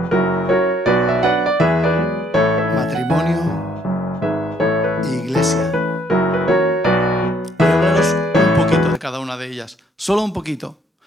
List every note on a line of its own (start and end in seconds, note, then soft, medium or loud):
0.00 0.10 B4 medium
0.11 0.43 F#1 medium
0.11 0.43 F#2 medium
0.11 0.47 E4 medium
0.11 0.47 F#4 medium
0.11 0.48 A#4 medium
0.49 0.69 F#3 soft
0.49 0.70 C#4 soft
0.49 0.70 E4 soft
0.49 0.84 F#4 medium
0.49 0.84 A#4 medium
0.49 0.86 C#5 medium
0.86 1.18 B1 medium
0.86 1.18 B2 medium
0.86 1.09 F#4 medium
0.86 1.09 B4 medium
0.86 1.10 D5 medium
1.09 1.23 E5 medium
1.23 1.44 F#3 soft
1.23 1.44 B3 soft
1.23 1.44 D4 soft
1.23 1.46 B4 medium
1.23 1.45 D5 medium
1.23 1.47 F#5 loud
1.46 1.60 D5 medium
1.60 1.92 E2 medium
1.60 1.92 E3 medium
1.60 1.83 G#4 medium
1.60 1.83 B4 medium
1.60 1.84 E5 loud
1.84 2.32 G#4 medium
1.84 2.32 B4 medium
1.84 2.35 D5 medium
1.97 2.18 F#3 soft
1.97 2.18 G#3 soft
1.97 2.19 B3 soft
2.34 2.67 A1 medium
2.34 2.67 A2 medium
2.34 2.57 E4 medium
2.34 2.58 A4 medium
2.34 2.57 C#5 medium
2.58 2.94 A4 medium
2.58 2.94 C#5 medium
2.58 2.96 E5 medium
2.72 2.93 E3 soft
2.72 2.93 A3 soft
2.72 2.94 C#4 soft
2.95 3.10 F#5 medium
3.10 3.42 E2 medium
3.10 3.42 E3 soft
3.10 4.19 B4 medium
3.10 4.19 E5 medium
3.10 4.23 G#5 medium
3.46 3.75 G#1 medium
3.46 3.75 G#2 soft
3.85 4.13 F#1 medium
3.85 4.13 F#2 medium
4.22 4.50 G#1 soft
4.22 4.50 G#2 medium
4.22 4.58 G#4 soft
4.22 4.58 B4 medium
4.22 4.60 E5 medium
4.60 4.92 A1 medium
4.60 4.92 A2 medium
4.60 4.83 E4 medium
4.60 4.83 A4 medium
4.60 4.84 C#5 medium
4.84 5.35 B4 medium
4.97 5.18 E3 soft
4.97 5.18 A3 soft
4.97 5.19 C#4 soft
5.35 5.67 E2 medium
5.35 5.67 E3 medium
5.35 5.58 C#4 medium
5.35 5.58 E4 medium
5.35 5.59 A4 medium
5.59 5.73 C#5 medium
5.73 5.94 E3 soft
5.73 5.94 A3 soft
5.73 5.94 C#4 soft
5.73 6.11 B4 medium
6.10 6.42 F#1 medium
6.10 6.42 F#2 medium
6.10 6.33 E4 medium
6.10 6.33 F#4 medium
6.10 6.34 A#4 medium
6.34 6.48 B4 medium
6.47 6.68 E3 soft
6.47 6.69 A#3 soft
6.47 6.69 C#4 soft
6.47 6.83 F#4 medium
6.47 6.83 A#4 medium
6.47 6.85 C#5 medium
6.84 7.17 B1 medium
6.84 7.17 B2 medium
6.84 7.20 F#4 medium
6.84 7.20 B4 medium
6.84 7.22 D5 medium
7.23 7.43 F#3 soft
7.23 7.43 B3 soft
7.59 7.92 E2 medium
7.59 7.91 E3 medium
7.59 7.82 G#4 medium
7.59 7.82 B4 medium
7.59 7.83 E5 loud
7.82 7.97 C#5 medium
7.96 8.17 E3 soft
7.96 8.18 G#3 soft
7.96 8.18 B3 medium
7.96 8.32 G#4 medium
7.96 8.32 B4 medium
7.96 8.34 D5 medium
8.35 8.66 A1 medium
8.35 8.67 A2 medium
8.35 8.55 E3 soft
8.35 8.56 A3 medium
8.35 8.56 C#4 medium
8.35 8.70 E4 medium
8.35 8.70 A4 medium
8.35 8.72 C#5 loud
8.72 8.95 E2 medium
8.72 8.95 E3 medium
8.72 8.93 F#3 soft
8.72 8.93 G#3 soft
8.72 8.93 D4 soft
8.72 8.94 F#4 medium
8.72 8.95 G#4 medium
8.72 8.95 B4 medium